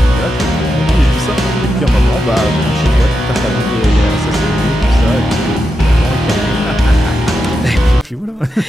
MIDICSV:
0, 0, Header, 1, 4, 480
1, 0, Start_track
1, 0, Key_signature, -6, "minor"
1, 0, Tempo, 491803
1, 1821, Time_signature, 4, 2, 24, 8
1, 7819, End_track
2, 0, Start_track
2, 0, Title_t, "Overdriven electric guitar"
2, 0, Program_c, 0, 29
2, 0, Note_on_c, 0, 47, 99
2, 0, Note_on_c, 0, 54, 97
2, 0, Note_on_c, 0, 59, 97
2, 373, Note_off_c, 0, 47, 0
2, 373, Note_off_c, 0, 54, 0
2, 375, Note_off_c, 0, 59, 0
2, 380, Note_on_c, 0, 51, 88
2, 386, Note_on_c, 0, 58, 100
2, 389, Note_on_c, 0, 63, 100
2, 853, Note_off_c, 0, 51, 0
2, 856, Note_off_c, 0, 58, 0
2, 858, Note_off_c, 0, 63, 0
2, 866, Note_on_c, 0, 47, 92
2, 872, Note_on_c, 0, 54, 106
2, 872, Note_on_c, 0, 59, 100
2, 1333, Note_off_c, 0, 47, 0
2, 1336, Note_off_c, 0, 54, 0
2, 1339, Note_off_c, 0, 59, 0
2, 1345, Note_on_c, 0, 47, 89
2, 1348, Note_on_c, 0, 54, 109
2, 1350, Note_on_c, 0, 59, 102
2, 1576, Note_off_c, 0, 47, 0
2, 1577, Note_off_c, 0, 54, 0
2, 1578, Note_off_c, 0, 59, 0
2, 1592, Note_on_c, 0, 47, 57
2, 1596, Note_on_c, 0, 54, 61
2, 1778, Note_off_c, 0, 47, 0
2, 1781, Note_off_c, 0, 54, 0
2, 1820, Note_on_c, 0, 47, 100
2, 1822, Note_on_c, 0, 54, 103
2, 1829, Note_on_c, 0, 59, 107
2, 2289, Note_off_c, 0, 47, 0
2, 2293, Note_on_c, 0, 51, 95
2, 2294, Note_off_c, 0, 54, 0
2, 2298, Note_off_c, 0, 59, 0
2, 2298, Note_on_c, 0, 58, 90
2, 2304, Note_on_c, 0, 63, 93
2, 2770, Note_off_c, 0, 51, 0
2, 2772, Note_off_c, 0, 58, 0
2, 2775, Note_off_c, 0, 63, 0
2, 2776, Note_on_c, 0, 47, 91
2, 2781, Note_on_c, 0, 54, 99
2, 2785, Note_on_c, 0, 59, 90
2, 3252, Note_off_c, 0, 47, 0
2, 3254, Note_off_c, 0, 54, 0
2, 3256, Note_off_c, 0, 59, 0
2, 3262, Note_on_c, 0, 47, 81
2, 3265, Note_on_c, 0, 54, 91
2, 3270, Note_on_c, 0, 59, 89
2, 3733, Note_off_c, 0, 47, 0
2, 3736, Note_off_c, 0, 54, 0
2, 3737, Note_on_c, 0, 46, 96
2, 3738, Note_off_c, 0, 59, 0
2, 3738, Note_on_c, 0, 39, 99
2, 3746, Note_on_c, 0, 51, 106
2, 4204, Note_off_c, 0, 51, 0
2, 4208, Note_off_c, 0, 46, 0
2, 4212, Note_off_c, 0, 39, 0
2, 4212, Note_on_c, 0, 44, 97
2, 4216, Note_on_c, 0, 51, 86
2, 4219, Note_on_c, 0, 56, 102
2, 4686, Note_off_c, 0, 51, 0
2, 4689, Note_off_c, 0, 44, 0
2, 4693, Note_off_c, 0, 56, 0
2, 4694, Note_on_c, 0, 39, 84
2, 4695, Note_on_c, 0, 46, 101
2, 4698, Note_on_c, 0, 51, 85
2, 5170, Note_off_c, 0, 39, 0
2, 5171, Note_off_c, 0, 46, 0
2, 5172, Note_off_c, 0, 51, 0
2, 5174, Note_on_c, 0, 40, 91
2, 5180, Note_on_c, 0, 47, 99
2, 5186, Note_on_c, 0, 52, 93
2, 5410, Note_off_c, 0, 40, 0
2, 5413, Note_off_c, 0, 47, 0
2, 5416, Note_off_c, 0, 52, 0
2, 5420, Note_on_c, 0, 39, 60
2, 5425, Note_on_c, 0, 46, 61
2, 5612, Note_off_c, 0, 39, 0
2, 5614, Note_off_c, 0, 46, 0
2, 5653, Note_on_c, 0, 39, 98
2, 5655, Note_on_c, 0, 46, 106
2, 5657, Note_on_c, 0, 51, 108
2, 6128, Note_off_c, 0, 51, 0
2, 6129, Note_off_c, 0, 39, 0
2, 6130, Note_off_c, 0, 46, 0
2, 6135, Note_on_c, 0, 44, 89
2, 6140, Note_on_c, 0, 51, 106
2, 6143, Note_on_c, 0, 56, 105
2, 6610, Note_off_c, 0, 44, 0
2, 6612, Note_off_c, 0, 51, 0
2, 6614, Note_off_c, 0, 56, 0
2, 6619, Note_on_c, 0, 39, 92
2, 6621, Note_on_c, 0, 46, 89
2, 6628, Note_on_c, 0, 51, 98
2, 7090, Note_off_c, 0, 39, 0
2, 7092, Note_off_c, 0, 46, 0
2, 7094, Note_on_c, 0, 40, 97
2, 7096, Note_off_c, 0, 51, 0
2, 7098, Note_on_c, 0, 47, 101
2, 7100, Note_on_c, 0, 52, 103
2, 7329, Note_off_c, 0, 40, 0
2, 7331, Note_off_c, 0, 47, 0
2, 7332, Note_off_c, 0, 52, 0
2, 7336, Note_on_c, 0, 39, 56
2, 7338, Note_on_c, 0, 46, 74
2, 7529, Note_off_c, 0, 39, 0
2, 7530, Note_off_c, 0, 46, 0
2, 7567, Note_on_c, 0, 47, 108
2, 7572, Note_on_c, 0, 54, 107
2, 7573, Note_on_c, 0, 59, 104
2, 7819, Note_off_c, 0, 47, 0
2, 7819, Note_off_c, 0, 54, 0
2, 7819, Note_off_c, 0, 59, 0
2, 7819, End_track
3, 0, Start_track
3, 0, Title_t, "Picked electric bass"
3, 0, Program_c, 1, 34
3, 0, Note_on_c, 1, 35, 87
3, 352, Note_off_c, 1, 35, 0
3, 387, Note_on_c, 1, 39, 100
3, 830, Note_off_c, 1, 39, 0
3, 866, Note_on_c, 1, 35, 103
3, 1310, Note_off_c, 1, 35, 0
3, 1343, Note_on_c, 1, 35, 87
3, 1566, Note_off_c, 1, 35, 0
3, 1587, Note_on_c, 1, 35, 81
3, 1808, Note_off_c, 1, 35, 0
3, 1831, Note_on_c, 1, 35, 91
3, 2273, Note_off_c, 1, 35, 0
3, 2306, Note_on_c, 1, 39, 94
3, 2750, Note_off_c, 1, 39, 0
3, 2789, Note_on_c, 1, 35, 94
3, 3232, Note_off_c, 1, 35, 0
3, 3267, Note_on_c, 1, 35, 92
3, 3711, Note_off_c, 1, 35, 0
3, 3748, Note_on_c, 1, 27, 82
3, 4192, Note_off_c, 1, 27, 0
3, 4220, Note_on_c, 1, 32, 93
3, 4667, Note_off_c, 1, 32, 0
3, 4706, Note_on_c, 1, 27, 86
3, 5150, Note_off_c, 1, 27, 0
3, 5178, Note_on_c, 1, 28, 94
3, 5403, Note_off_c, 1, 28, 0
3, 5420, Note_on_c, 1, 27, 72
3, 5643, Note_off_c, 1, 27, 0
3, 5664, Note_on_c, 1, 27, 96
3, 6108, Note_off_c, 1, 27, 0
3, 6142, Note_on_c, 1, 32, 91
3, 6587, Note_off_c, 1, 32, 0
3, 6621, Note_on_c, 1, 27, 90
3, 7066, Note_off_c, 1, 27, 0
3, 7103, Note_on_c, 1, 28, 93
3, 7324, Note_off_c, 1, 28, 0
3, 7339, Note_on_c, 1, 27, 79
3, 7561, Note_off_c, 1, 27, 0
3, 7581, Note_on_c, 1, 35, 88
3, 7819, Note_off_c, 1, 35, 0
3, 7819, End_track
4, 0, Start_track
4, 0, Title_t, "Drums"
4, 157, Note_on_c, 9, 46, 55
4, 254, Note_off_c, 9, 46, 0
4, 389, Note_on_c, 9, 46, 81
4, 390, Note_on_c, 9, 38, 110
4, 486, Note_off_c, 9, 46, 0
4, 488, Note_off_c, 9, 38, 0
4, 630, Note_on_c, 9, 46, 59
4, 727, Note_off_c, 9, 46, 0
4, 863, Note_on_c, 9, 46, 91
4, 868, Note_on_c, 9, 36, 110
4, 960, Note_off_c, 9, 46, 0
4, 966, Note_off_c, 9, 36, 0
4, 992, Note_on_c, 9, 38, 33
4, 1089, Note_off_c, 9, 38, 0
4, 1105, Note_on_c, 9, 46, 61
4, 1202, Note_off_c, 9, 46, 0
4, 1346, Note_on_c, 9, 46, 100
4, 1348, Note_on_c, 9, 38, 127
4, 1443, Note_off_c, 9, 46, 0
4, 1445, Note_off_c, 9, 38, 0
4, 1596, Note_on_c, 9, 46, 64
4, 1693, Note_off_c, 9, 46, 0
4, 1831, Note_on_c, 9, 36, 105
4, 1832, Note_on_c, 9, 46, 91
4, 1929, Note_off_c, 9, 36, 0
4, 1929, Note_off_c, 9, 46, 0
4, 2078, Note_on_c, 9, 46, 59
4, 2176, Note_off_c, 9, 46, 0
4, 2309, Note_on_c, 9, 46, 76
4, 2311, Note_on_c, 9, 38, 110
4, 2407, Note_off_c, 9, 46, 0
4, 2409, Note_off_c, 9, 38, 0
4, 2557, Note_on_c, 9, 46, 61
4, 2655, Note_off_c, 9, 46, 0
4, 2674, Note_on_c, 9, 38, 33
4, 2772, Note_off_c, 9, 38, 0
4, 2786, Note_on_c, 9, 46, 81
4, 2789, Note_on_c, 9, 36, 109
4, 2884, Note_off_c, 9, 46, 0
4, 2887, Note_off_c, 9, 36, 0
4, 2916, Note_on_c, 9, 38, 32
4, 3013, Note_off_c, 9, 38, 0
4, 3033, Note_on_c, 9, 46, 54
4, 3131, Note_off_c, 9, 46, 0
4, 3276, Note_on_c, 9, 46, 81
4, 3278, Note_on_c, 9, 38, 123
4, 3374, Note_off_c, 9, 46, 0
4, 3376, Note_off_c, 9, 38, 0
4, 3514, Note_on_c, 9, 46, 62
4, 3611, Note_off_c, 9, 46, 0
4, 3747, Note_on_c, 9, 49, 104
4, 3749, Note_on_c, 9, 36, 97
4, 3844, Note_off_c, 9, 49, 0
4, 3847, Note_off_c, 9, 36, 0
4, 3997, Note_on_c, 9, 46, 56
4, 4094, Note_off_c, 9, 46, 0
4, 4235, Note_on_c, 9, 46, 80
4, 4237, Note_on_c, 9, 38, 116
4, 4333, Note_off_c, 9, 46, 0
4, 4335, Note_off_c, 9, 38, 0
4, 4469, Note_on_c, 9, 46, 61
4, 4567, Note_off_c, 9, 46, 0
4, 4709, Note_on_c, 9, 36, 107
4, 4718, Note_on_c, 9, 46, 86
4, 4807, Note_off_c, 9, 36, 0
4, 4816, Note_off_c, 9, 46, 0
4, 4836, Note_on_c, 9, 38, 32
4, 4934, Note_off_c, 9, 38, 0
4, 4953, Note_on_c, 9, 46, 63
4, 5051, Note_off_c, 9, 46, 0
4, 5184, Note_on_c, 9, 46, 86
4, 5185, Note_on_c, 9, 38, 117
4, 5281, Note_off_c, 9, 46, 0
4, 5283, Note_off_c, 9, 38, 0
4, 5428, Note_on_c, 9, 46, 64
4, 5526, Note_off_c, 9, 46, 0
4, 5665, Note_on_c, 9, 36, 106
4, 5666, Note_on_c, 9, 46, 92
4, 5762, Note_off_c, 9, 36, 0
4, 5764, Note_off_c, 9, 46, 0
4, 5900, Note_on_c, 9, 46, 62
4, 5998, Note_off_c, 9, 46, 0
4, 6142, Note_on_c, 9, 46, 87
4, 6144, Note_on_c, 9, 38, 112
4, 6240, Note_off_c, 9, 46, 0
4, 6242, Note_off_c, 9, 38, 0
4, 6388, Note_on_c, 9, 46, 58
4, 6485, Note_off_c, 9, 46, 0
4, 6625, Note_on_c, 9, 36, 109
4, 6627, Note_on_c, 9, 46, 89
4, 6722, Note_off_c, 9, 36, 0
4, 6724, Note_off_c, 9, 46, 0
4, 6756, Note_on_c, 9, 38, 34
4, 6853, Note_off_c, 9, 38, 0
4, 6872, Note_on_c, 9, 46, 55
4, 6970, Note_off_c, 9, 46, 0
4, 7103, Note_on_c, 9, 46, 83
4, 7105, Note_on_c, 9, 38, 124
4, 7201, Note_off_c, 9, 46, 0
4, 7203, Note_off_c, 9, 38, 0
4, 7346, Note_on_c, 9, 46, 63
4, 7444, Note_off_c, 9, 46, 0
4, 7582, Note_on_c, 9, 36, 110
4, 7585, Note_on_c, 9, 46, 75
4, 7680, Note_off_c, 9, 36, 0
4, 7683, Note_off_c, 9, 46, 0
4, 7819, End_track
0, 0, End_of_file